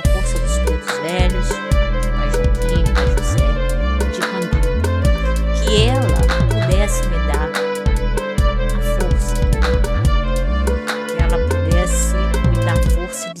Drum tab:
CC |x-----------------------------------------------|------------------------------------------------|------------------------------------------------|------------------------------------------------|
HH |x--------x--------x-----x-----x-----x-----x-----|x--------x--------x-----x-x-x----x--------x-----|x--------x--------x-----x-----x-----x-----x-----|x--------x--------x-----x-x-x-x-x-x-------x-----|
CP |------------------------x-----------------------|------------------------------------x-----------|------------------------x-----------------------|------------------------------------x--------x--|
SD |------------------r-----------------------r-----|------------------r-----------------------r-----|------------------r-----------------------r-----|------------------r-----------------------r-----|
BD |o--------------------------------o--------------|o--------------------o--------o--o-----o--------|o--------------------------------o--------------|o--------------------o--------o--o-----o--------|

CC |------------------------------------------------|------------------------------------------------|------------------------------------------------|------------------------------------------------|
HH |x--------x--------x-----x-----x-----x-----x-----|x--------x--------x-----x-x-x----x--------x-----|x--------x--------x-----x-----x-----x-----x-----|x--------x--------x-----x-x-x-x-x-x-------------|
CP |------------------------x-----------------------|------------------------------------x-----------|------------------------x-----------------------|------------------------------------------------|
SD |------------------r-----------------------r-----|------------------r-----------------------r-----|------------------r-----------------------r-----|------------------r-----------------------------|
BD |o--------------------------------o--------------|o--------------------o--------o--o-----o--------|o--------------------------------o--------------|o--------------------o--------o--o--------------|